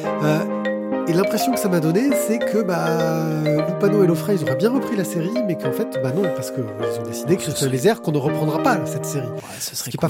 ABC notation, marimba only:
X:1
M:4/4
L:1/16
Q:"Swing 16ths" 1/4=102
K:Eb
V:1 name="Marimba"
z4 c4 e f e4 d2 | c3 B c3 d e6 c2- | c2 z2 e2 B2 c2 c4 B2- | B12- B2 z2 |]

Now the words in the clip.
Euh, et l'impression que ça m'a donné c'est que bah Lupano et Lofray ils auraient bien repris la série mais qu'en fait bah non parce que ils ont décidé Oh, que ce Christophe les airs qu'on ne reprendra pas cette série Ouais, ce ce serait qui est pas hein.